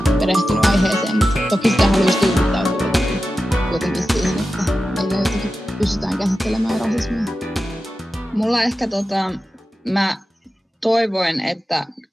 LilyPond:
<<
  \new Staff \with { instrumentName = "Synth bell" } { \time 4/4 \key b \minor \tempo 4 = 104 r8 d'''8 fis'''4 e'''4. r8 | r1 | r1 | r1 |
r1 | }
  \new Staff \with { instrumentName = "Analog polysynth" } { \time 4/4 \key b \minor <d' e' a' cis''>4~ <d' e' a' cis''>16 r4. r16 <d' e' a' d''>8 r8 | <d' fis' a' cis''>8 <d' fis' a' cis''>4~ <d' fis' a' cis''>16 r2 r16 | <d' fis' a' d''>8 <d' fis' a' cis''>4~ <d' fis' a' cis''>16 r4. r16 <d' fis' g' b'>8~ | <d' fis' g' b'>8 <d' fis' g' b'>4~ <d' fis' g' b'>16 r2 r16 |
<d' fis' g' cis''>8 <d' fis' g' a'>4~ <d' fis' g' a'>16 r2 r16 | }
  \new Staff \with { instrumentName = "Horn section" } { \time 4/4 \key b \minor r4. <cis' fis' a' cis''>16 r8 <cis' fis' a' cis''>16 r8 <cis' fis' a' cis''>16 r16 <cis' fis' a' cis''>8 | r8. <d' a' b' d''>16 r8 <a d' fis' a'>16 r16 <b d' fis' b'>8 r4. | r1 | r8. <d' g' b' d''>16 r8 <a d' fis' a'>16 r16 <b g' b'>8 r4. |
r1 | }
  \new Staff \with { instrumentName = "String machine" } { \time 4/4 \key b \minor << { <a d' e'>1 | <a b fis'>1~ | <a b fis'>2.~ <a b fis'>8 <g e' fis'>8 | r1 |
r1 | } \\ { d1 | d1~ | d1 | r1 |
r1 | } >> }
  \new Staff \with { instrumentName = "Slap bass" } { \clef bass \time 4/4 \key b \minor b,,16 r8 e,,16 b,,8 r8. b,16 r16 b,16 fis,16 e,16 r16 b,,16 | b,,8. b,,16 b,8 r16 b,,16 b,,8 d,8 r16 d,16 g,,16 a,,16 | b,,8. b,,16 b,8 r16 b,,16 d,8 b,,8 b,16 r16 e,16 d,16 | e,8. e,16 e8 r16 e,16 e,8 fis,8 r16 fis,16 cis,16 d,16 |
e,8. e,16 e8 r16 e,16 fis,8 e,8 e16 r16 fis,16 d,16 | }
  \new DrumStaff \with { instrumentName = "Drums" } \drummode { \time 4/4 <hh bd>16 hh16 hh16 hh16 <hc hh bd sn>16 hh16 hh16 hh16 <hh bd sn>16 hh16 hh16 <hh sn>16 <hh bd sn>16 <hh sn>16 <hho sn>16 <hh sn>16 | <hh bd>8 hh16 hh16 <hc hh bd sn>16 hh16 hh16 hh16 <hh bd>8 hh16 hh16 <hc hh bd sn>8 hho16 hh16 | <hh bd>8 hh16 hh16 <hc hh bd sn>16 hh16 hh16 hh16 <hh bd>8 hh16 hh16 <hc hh bd sn>8 hho16 hh16 | <hh bd>8 hh16 hh16 <hc hh bd sn>16 hh16 hh16 hh16 <hh bd>8 hh16 hh16 <hc hh bd sn>8 hho16 hh16 |
<hh bd>16 hh16 hh16 hh16 <hc hh bd sn>16 hh16 hh16 hh16 <hh bd>16 hh16 hh16 hh16 <hc hh bd sn>16 hh16 hho16 hh16 | }
>>